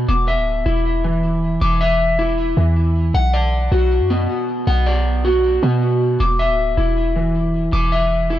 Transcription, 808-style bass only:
0.09 E1
0.37 D1
0.66 E1
1.61 E1
2.57 E2
3.14 B1
3.72 B1
4.00 F#2
4.67 B1
5.63 B2
6.20 E1
6.49 D1
6.77 E1
7.73 E1

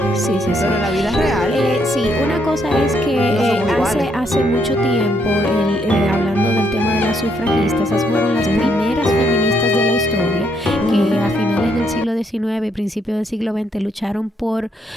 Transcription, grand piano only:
0.01 G4
0.24 G4
0.68 F4
1.14 G4
1.36 F4
1.58 G4
1.81 F4
2.26 D#4
2.72 G4
2.94 F4
3.16 G4
3.39 G5
3.86 F4
4.32 G4
4.55 F4
4.77 G4
5.00 F4
5.46 D#4
5.90 G4
6.12 F4
6.35 G4
6.58 G4
7.02 F4
7.47 G4
7.70 F4
7.92 G4
8.15 F4
8.60 D#4
9.05 G4
9.28 F4
9.51 G4
9.73 G4
10.20 F4
10.66 C#4
10.90 C4
11.11 C#4
11.34 D#4
11.80 A#4

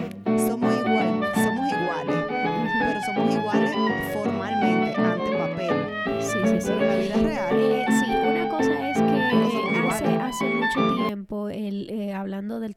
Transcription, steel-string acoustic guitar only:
0.26 B2 F#3 A3 D4 F#4
0.62 B2 F#3 A3 D4 F#4
0.84 A3 D4 F#4
0.99 B2 F#3 A3 D4 F#4
1.36 B2 F#3 A3 D4 F#4
1.71 E3 B3 D4 G#4
2.07 E3 B3 D4 G#4
2.30 B3 D4 G#4
2.44 E3 B3 D4 G#4
2.80 E3 B3 D4 G#4
3.16 C#3 E3 A3 C#4 G4
3.53 C#3 E3 A3 C#4 G4
3.74 A3 C#4 G4
3.88 C#3 E3 A#3 C#4 F#4
4.24 C#3 E3 A#3 C#4 F#4
4.61 B2 F#3 A3 D4 F#4
4.97 B2 F#3 A3 D4 F#4
5.19 A3 D4 F#4
5.34 E3 B3 D4 G#4
5.70 E3 B3 D4 G#4
6.06 C#3 E3 A3 C#4 G4
6.43 C#3 E3 A3 C#4 G4
6.64 A3 C#4 G4
6.78 C#3 E3 A3 C#4 G4
7.14 C#3 E3 A3 C#4 G4
7.50 D3 A3 C4 F#4 A4
7.87 D3 A3 C4 F#4 A4
8.09 C4 F#4 A4
8.24 D3 A3 C4 F#4 A4
8.59 D3 A3 C4 F#4 A4
8.95 C#3 E3 A3 C#4 G4
9.32 C#3 E3 A3 C#4 G4
9.54 A3 C#4 G4
9.68 C#3 E3 A3 C#4 G4
10.03 C#3 E3 A3 C#4 G4
10.40 C#3 E3 A3 C#4 G4
10.77 C#3 E3 A3 C#4 G4
10.98 A3 C#4 G4

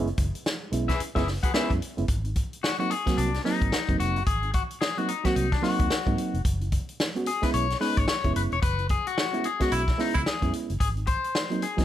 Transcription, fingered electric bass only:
Already playing: F#1
0.18 F#1
0.72 B1
1.00 muted fingered electric bass stroke
1.16 F#1
1.71 F#2
1.98 F#1
2.09 G#1
3.18 C2
3.62 G#1
3.89 F#1
4.00 F1
4.17 F#1
4.27 G#1
5.36 C2
5.80 D#2
6.07 G#2
6.34 F1
6.45 F#1
7.54 B1
7.97 G#1
8.25 F#1
8.36 F#1
8.52 E1
8.63 F#1
9.72 B1
10.15 C#2
10.42 F#2
10.70 F#1
10.81 G#1

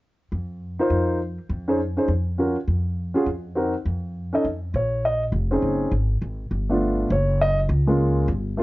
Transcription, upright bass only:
0.32 F2
0.90 F2
1.49 F2
2.08 F2
2.68 F2
3.26 F2
3.86 F2
4.44 F2
4.74 A#1
5.32 F1
5.62 F#1
5.91 G#1
6.22 G#1
6.51 G1
7.10 F#1
7.69 C#2
8.28 G1

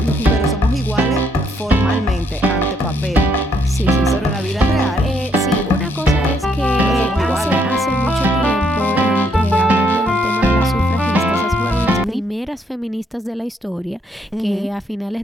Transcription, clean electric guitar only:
0.26 B3 D4 G4
0.98 C4 E4 G4
1.71 C4 E4 A4
2.43 B3 D4 G4
3.16 B3 D4 G4
3.88 C4 E4 G4
4.61 C4 E4 G4
5.34 B3 D4 G4
6.07 B3 D4 A4
6.79 C4 E4 G4
7.52 C4 E4 G4
8.24 C4 E4 G4
8.97 C4 E4 G4
9.70 C4 F4 A4
10.42 C4 F4 C5
11.15 C4 F4 A4
11.88 C4 F4 A4

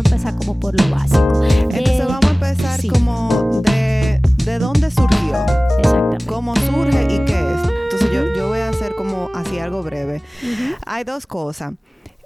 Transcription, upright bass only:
0.05 A#1
0.79 C#2
1.51 D#2
2.09 muted upright bass stroke
2.22 F2
2.95 A#1
3.67 C2
4.39 A#1
4.98 muted upright bass stroke
5.11 G#1
5.47 B1
5.84 A#1
6.56 C2
7.29 D#2
7.86 muted upright bass stroke
8.00 C#2
8.37 C2
8.73 A1
9.45 C2
10.17 D2
10.76 muted upright bass stroke
10.90 D#2

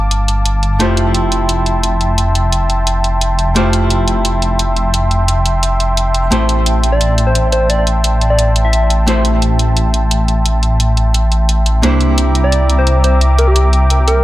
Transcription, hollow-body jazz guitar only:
Already playing: A#3 D4 F4 A4 C5
0.79 A3 E4 F4 G4 C5
3.55 A3 E4 F4 G4 C5
6.31 A3 C4 E4 G4 C5
9.07 A3 C4 E4 G4 C5
11.82 A#3 D4 E4 G4 C5

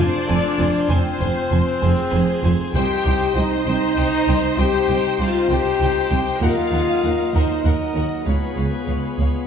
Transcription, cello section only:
0.29 F2
0.59 F2
0.91 F2
1.21 F2
1.52 F2
1.83 F2
2.13 F2
2.44 F2
2.76 C2
3.06 C2
3.37 C2
3.67 C2
3.98 C2
4.29 C2
4.59 C2
4.89 C2
5.20 C2
5.50 C2
5.81 C2
6.11 C2
6.41 D#2
6.72 D#2
7.03 D#2
7.34 D#2
7.65 D#2
7.95 D#2
8.27 C#2
8.56 C#2
8.87 C#2
9.18 C#2

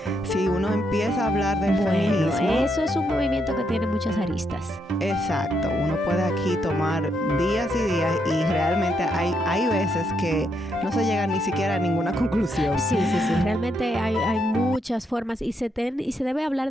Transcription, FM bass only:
0.06 G2
0.46 D2
0.67 G2
1.26 D2
1.87 G2
2.49 C2
2.88 G2
3.09 C2
3.69 F2
4.30 F2
4.90 G2
5.29 G2
5.50 D2
6.11 G2
6.70 G2
7.30 C2
7.70 C2
7.90 G2
8.49 F2
9.11 F2
9.70 G2
10.11 G2
10.31 D2
10.92 G2
11.52 G2
12.12 C2
12.52 C2
12.72 G2
13.33 F2
13.94 F2
14.54 G2

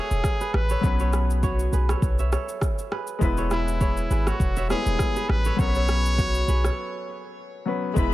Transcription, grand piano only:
Already playing: G#3 B3 E4 B4
0.81 F#3 B3 C#4
0.86 B4
3.19 G#3 B3 E4
3.24 B4
4.69 G3 B3 E4 B4
4.75 G#3
5.56 F#3 B3 C#4
5.61 A#4
5.68 B4
7.66 F#3 B3 C#4 B4
7.94 G#3 B3 E4
7.99 B4

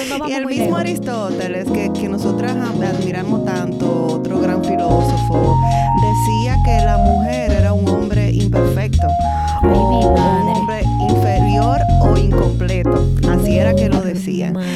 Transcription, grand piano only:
0.56 A#2 F3 G#3 C#4
0.60 C5
1.29 F3 C4 A#4
1.66 F2 F3 G#3 D#4
1.71 B4
2.20 A#2 F3 G#3 D4
2.25 B4
2.73 D#2 A#2 F#3 G#3
2.78 F4 C#5
3.29 C3 G#3 A#3 F#4 D#5
3.81 C3 F#3 A#3 D#4
3.85 C5
4.34 F2 F3 A3 D#4
4.39 C#5
4.90 C#4 F4 G#4 C5
5.34 C#4 F4 G#4 C5
7.86 C#4 F4 F#4 A#4
8.55 C#4 F4 G#4 C5
9.63 C#4 F4 F#4 A#4
10.02 C#4 F4 F#4 A#4
11.08 C#4 F4 F#4 A#4
12.04 C4 C#4 F4 G#4
12.31 C4 C#4 F4 A#4
12.85 C4 C#4 F4 G#4
13.23 C4 C#4 F4 G#4
13.92 A#3 C#4 E4 G#4

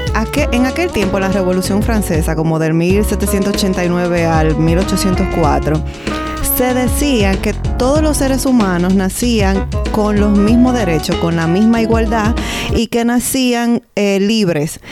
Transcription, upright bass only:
0.07 D2
0.38 D#2
0.89 muted upright bass stroke
1.01 A#1
1.52 muted upright bass stroke
1.64 G#1
2.90 C#2
3.42 muted upright bass stroke
3.54 B1
4.05 muted upright bass stroke
4.16 G#1
4.80 F#1
5.43 C#2
5.95 muted upright bass stroke
6.06 B1
6.57 muted upright bass stroke
6.69 G#1
7.32 F1
7.96 F#1
8.47 muted upright bass stroke
8.59 G#1
9.10 muted upright bass stroke
9.23 B1
9.55 C#2
9.87 A1
10.48 A#1
11.01 muted upright bass stroke
11.13 E2
11.76 D#2
12.39 G1

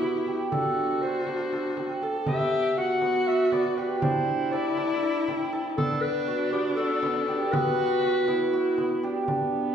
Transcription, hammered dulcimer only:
Already playing: D4 F#4 A4
0.03 B3
0.27 G4
0.52 D4
1.03 A4
1.28 D4
1.53 A4
1.78 C4
2.03 A4
2.28 B3
2.78 F#4
3.03 B3
3.28 F#4
3.53 B3
3.78 G4
4.03 D4
4.53 A4
4.77 D4
5.03 A4
5.28 C4
5.53 A4
5.78 B3
6.28 F#4
6.53 B3
6.78 F#4
7.03 B3
7.28 G4
7.53 B3
8.03 F#4
8.28 B3
8.53 F#4
8.78 B3
9.03 G4
9.28 D4

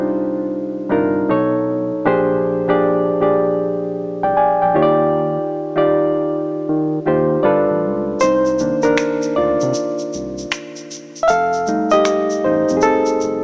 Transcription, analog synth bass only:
0.92 G1
1.30 B1
2.07 A#1
4.00 C2
4.24 C2
4.38 A#1
4.63 A#1
4.77 D#2
6.69 D#3
7.08 D#2
7.46 G1
7.71 A1
7.85 C#2
8.23 C2
8.86 D2
9.38 D2
9.63 C3
10.15 C2
11.30 F1
11.94 A1
12.46 A1
12.70 F2
13.23 F1

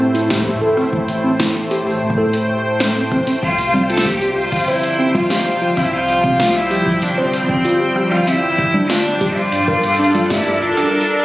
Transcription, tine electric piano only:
0.00 C4
0.15 E4
0.30 G4
0.62 A4
0.77 C4
1.24 C4
1.40 E4
1.71 G4
2.18 A4
2.80 C5
2.96 C4
3.12 C4
3.27 C4
3.74 C4
3.90 F4
4.21 G4
4.68 C5
4.99 C4
5.15 F4
5.30 G4
5.62 F4
5.77 C4
6.24 C4
6.40 F4
6.71 G4
7.18 C5
7.49 C4
7.65 F4
7.80 G4
8.12 F4
8.27 C4
8.74 D4
8.90 F4
9.21 G4
9.68 A#4
9.99 D4
10.15 F4
10.30 G4
10.62 F4
10.77 D4

